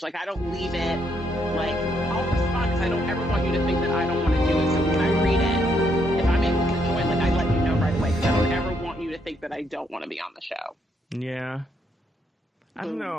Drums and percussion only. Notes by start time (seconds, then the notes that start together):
0.36 taiko
2.32 taiko
3.29 taiko
4.27 taiko
5.24 taiko
6.24 taiko
7.00 taiko mid
7.24 taiko
7.50 taiko low-mid
7.75 taiko low-mid
7.99 taiko low
8.25 taiko low